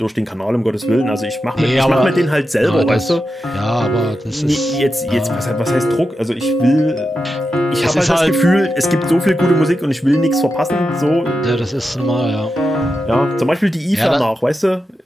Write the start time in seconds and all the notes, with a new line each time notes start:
0.82 C#4 C5
1.00 F#5
1.19 C5
1.57 C#3
1.75 C5
1.94 C#3 F#4
2.12 A#4
2.68 C#4 C5
2.88 F#5
3.06 C5
3.44 C#3
3.62 C5
3.80 C#3 F#4
3.99 A#4
4.54 C#4 C5
4.73 F5
4.92 C5
5.11 D#5
5.29 C#3
5.48 C5
5.66 C#3 F4
5.85 A#4
6.41 C#4 C5
6.60 F5
6.78 C5
6.97 D#5
7.16 C#3
7.35 C5
7.53 C#3 F4
7.72 A#4
8.27 C#4 C5
8.46 F#5
8.64 C5
8.83 F3 F5
9.02 C#3
9.20 C5
9.39 C#3 F#4
9.58 A#4
10.13 C#4 C5
10.32 F#5
10.51 C5
10.70 F3 F5
10.88 C#3
11.07 C5
11.25 C#3 F#4
11.44 A#4
12.00 C#4 C5
12.19 F5
12.38 C5
12.56 D#3 C#4 D#5
12.75 C#3
12.94 C5
13.12 C#3 F4
13.31 A#4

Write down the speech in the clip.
durch den Kanal, um Gottes Willen. Also ich mache mir, nee, mach mir den halt selber, ja, weißt das, du? Ja, aber das nee, ist. Jetzt, jetzt ah. was, was heißt Druck? Also ich will. Ich habe halt das halt Gefühl, es gibt so viel gute Musik und ich will nichts verpassen. So, ja, das ist normal, ja. Ja, zum Beispiel die IFA ja, nach, weißt du?